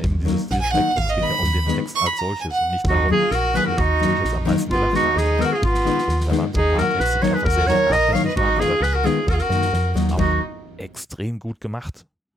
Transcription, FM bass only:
\new Staff \with { instrumentName = "FM bass" } { \clef bass \time 2/4 \key ees \minor \tempo 4 = 130 ees,4 bes,,4 | aes,,4 ees,4 | r2 | ees,4 bes,,4 |
ees,4 bes,,4 | aes,,4 ees,4 | aes,,4 ees,4 | ees,4 bes,,4 |
ees,4 bes,,4 | aes,,4 des,4 | ees,8 ges,8 f,8 ees,8 | ees,8 r4. | }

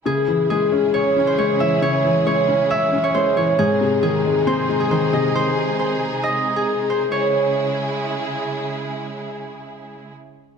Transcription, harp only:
\new Staff \with { instrumentName = "Harp" } { \time 4/4 \key cis \minor \tempo 4 = 136 gis'4 gis'4 cis''8. bis'16 cis''8 e''8 | cis''4 cis''4 e''8. cis''16 bis'8 cis''8 | gis'4 gis'4 bis'8. gis'16 bis'8 dis''8 | bis'4 bis'4 dis''8. gis'8. bis'8 |
cis''2. r4 | r1 | }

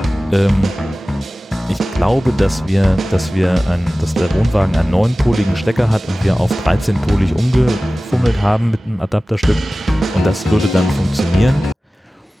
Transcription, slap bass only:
\new Staff \with { instrumentName = "Slap bass" } { \clef bass \time 4/4 \key ees \dorian \tempo 4 = 102 ees,8 r16 des,16 r16 ees,16 r16 des,16 r8 bes,,8 r16 des,16 r16 des,16 | ees,8 r16 des,16 r16 ees,16 r16 ges,16 r8 ees,8 r16 ees16 r16 des,16 | ees,8 r16 des,16 r16 ees,16 r16 des,16 r8 bes,,8 r16 des,16 r16 des,16 | ees,8 r16 des,16 r16 ees,16 r16 ges,16 r2 |
ees,16 r8 ees16 r16 ees,16 r16 ees,16 r8 des,8 r16 ees,16 c,16 des,16 | }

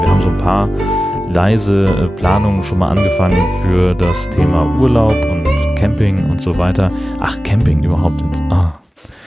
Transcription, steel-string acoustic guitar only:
\new Staff \with { instrumentName = "Steel-string acoustic guitar" } { \time 12/8 \key d \mixolydian \tempo 4. = 56 << { <d g f' g'>8 f'8 g4 f'8 g8 g8 f'8 g4 f'8 g8 | <d c' d' fis'>8 d'8 c'4 d'8 c'8 c'8 d'8 c'4 d'8 c'8 | } \\ { g,4 r8 d4 r8 g,4 r8 d4 r8 | d,4 r8 d4 r8 d,4 r8 d4 r8 | } >> }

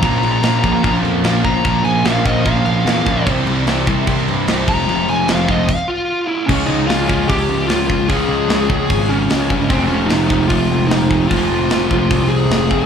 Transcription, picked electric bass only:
\new Staff \with { instrumentName = "Picked electric bass" } { \clef bass \time 4/4 \key f \minor \tempo 4 = 149 bes,,8 bes,,8 bes,,8 bes,,8 bes,,8 f,8 bes,,8 bes,,8 | bes,,8 bes,,8 bes,,8 bes,,8 bes,,8 bes,,8 e,8 bes,,8 | c,8 c,8 c,8 c,8 c,8 g,8 c,8 f,,8 | f,,8 f,,8 f,,8 f,,8 r2 |
\key des \lydian des,8 des,8 des,8 des,8 des,8 des,8 des,4 | des,8 des,8 des,8 des,8 aes,,4 des,8 g,8 | f,,8 f,,8 f,,8 f,,8 f,,8 f,,8 f,,4 | f,,8 f,,8 f,,8 f,,8 c,4 f,,8 f,,8 | }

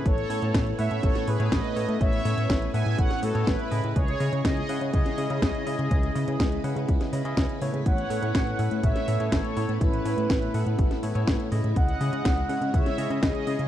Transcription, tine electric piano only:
\new Staff \with { instrumentName = "Tine electric piano" } { \time 4/4 \key a \lydian \tempo 4 = 123 <a, b e' a' cis''>8 <a, b e' a' cis''>4 <a, b e' a' fis''>4 <a, b e' a' cis''>16 <a, b e' a' cis''>8. <a, b e' a' cis''>8~ | <a, b e' a' cis''>8 <a, b e' a' cis''>4 <a, b e' a' fis''>4 <a, b e' a' cis''>16 <a, b e' a' cis''>8. <cis cis' e' gis' dis''>8~ | <cis cis' e' gis' dis''>8 <cis cis' e' gis' dis''>4 <cis cis' e' gis' fis''>4 <cis cis' e' gis' dis''>16 <cis cis' e' gis' dis''>8. <cis cis' e' gis' dis''>8~ | <cis cis' e' gis' dis''>8 <cis cis' e' gis' dis''>4 <cis cis' e' gis' fis''>4 <cis cis' e' gis' dis''>16 <cis cis' e' gis' dis''>8. <a, b e' a' cis''>8~ |
<a, b e' a' cis''>8 <a, b e' a' cis''>4 <a, b e' a' fis''>4 <a, b e' a' cis''>16 <a, b e' a' cis''>8. <a, b e' a' cis''>8~ | <a, b e' a' cis''>8 <a, b e' a' cis''>4 <a, b e' a' fis''>4 <a, b e' a' cis''>16 <a, b e' a' cis''>8. <cis cis' e' gis' dis''>8~ | <cis cis' e' gis' dis''>8 <cis cis' e' gis' dis''>4 <cis cis' e' gis' fis''>4 <cis cis' e' gis' dis''>16 <cis cis' e' gis' dis''>8. <cis cis' e' gis' dis''>8 | }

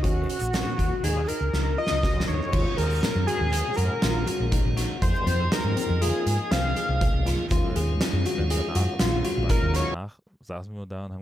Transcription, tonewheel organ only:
\new Staff \with { instrumentName = "Tonewheel organ" } { \time 5/4 \key ees \minor \tempo 4 = 121 r1 r4 | <ees aes des' ges'>1~ <ees aes des' ges'>4 | <f bes ees' aes'>1~ <f bes ees' aes'>4 | <ees aes des' f'>1~ <ees aes des' f'>4 | }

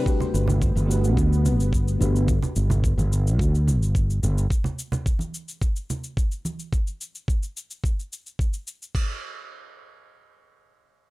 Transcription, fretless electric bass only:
\new Staff \with { instrumentName = "Fretless electric bass" } { \clef bass \time 4/4 \key c \lydian \tempo 4 = 108 r8 g,,8. g,,8. d,8. g,,8. g,,8~ | g,,16 r16 g,,8. g,,8. d,8. g,,8. g,,8 | r1 | r1 |
r1 | }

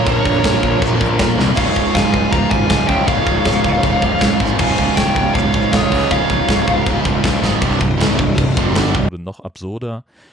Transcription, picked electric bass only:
\new Staff \with { instrumentName = "Picked electric bass" } { \clef bass \time 4/4 \tempo 4 = 159 bes,,8 bes,,8 bes,,8 bes,,8 bes,,8 bes,,8 bes,8 c,8 | des,,8 des,,8 des,,8 des,,8 des,,8 aes,,8 des,,8 des,8 | des,,8 des,,8 des,,8 des,,8 des,,8 des,,8 des,8 aes,,8 | des,,8 des,,8 des,,8 des,,8 des,,8 aes,,8 des,,8 des,8 |
des,,8 des,,8 des,,8 des,,8 des,,8 des,,8 des,8 aes,,8 | c,,8 c,,8 des,,8 c,,8 c,,8 f,,8 g,,8 c,,8 | }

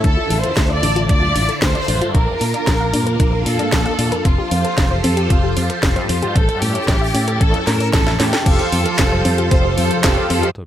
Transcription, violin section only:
\new Staff \with { instrumentName = "Violin section" } { \time 4/4 \key f \major \tempo 4 = 114 \tuplet 3/2 { a'4 c''8~ c''8 d''4 } d''4 c''4 | bes'2~ bes'8 a'4. | f'4. a'8 f'4 r8 f'8 | a'8 g'4. a'8 bes'8 <e' a'>8 <e' g'>8 |
<f' a'>2 <a' c''>8 <f' a'>8 <f' a'>8 <f' a'>8 | }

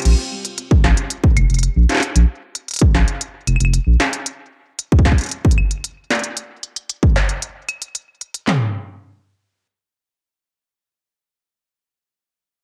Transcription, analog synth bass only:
\new Staff \with { instrumentName = "Analog synth bass" } { \clef bass \time 4/4 \key c \mixolydian \tempo 4 = 114 bes,,16 r4 r16 bes,,16 r8. f,,16 f,,16 r16 bes,,16 r8 | bes,,16 r4 r16 bes,,16 r8. f,,16 f,,16 r16 bes,,16 r8 | r1 | r1 |
r1 | r1 | }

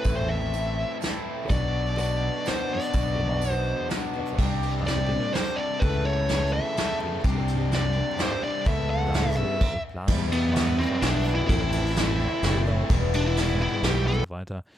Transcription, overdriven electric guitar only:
\new Staff \with { instrumentName = "Overdriven electric guitar" } { \time 3/4 \key e \minor \tempo 4 = 126 <a, e a c' e'>2 <a, e a c' e'>4 | <b, fis b d' fis'>2 <b, fis b d' fis'>4 | <b, fis b d' fis'>2 <b, fis b d' fis'>4 | <c g c' d' g'>2 <c g c' d' g'>4 |
<cis e a e' a'>2 <cis e a e' a'>4 | <c g c' d' g'>2 <c g c' d' g'>4 | <cis e a e' a'>2 r4 | <e, b, e g b e'>8 <e g b e'>8 <e g b e'>8 <e, b, e g b e'>8 <e g b e'>8 <e, b, e g b e'>8 |
<a, e a c' e'>8 <a c' e'>8 <e a c' e'>8 <a, e a c' e'>8 <e a c' e'>8 <a, e a c' e'>8 | <e, b, e g b e'>8 <e g b e'>8 <e g b e'>8 <e, b, e g b e'>8 <e g b e'>8 <e, b, e g b e'>8 | }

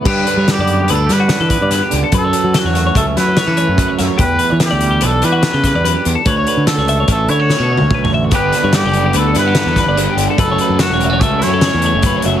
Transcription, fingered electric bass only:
\new Staff \with { instrumentName = "Fingered electric bass" } { \clef bass \time 5/4 \key g \lydian \tempo 4 = 145 g,8 r16 g8 fis,8. d,8 g8. e8 g,8 r16 cis,16 r16 | fis,8 r16 fis8 e,8. cis,8 fis8. e8 fis,8 r16 fis,16 r16 | e,8 r16 e8 d,8. b,,8 e8. cis8 e,8 r16 e,16 r16 | d,8 r16 d8 cis,8. a,,8 d8. b,8 d,16 b,,8 a,,8 |
g,,8 r16 g,8 fis,,8. d,8 g,8. e,8 g,,8 r16 g,,16 r16 | fis,,8 r16 fis,8 e,,8. cis,8 fis,8. e,8 fis,,8 r16 fis,,16 r16 | }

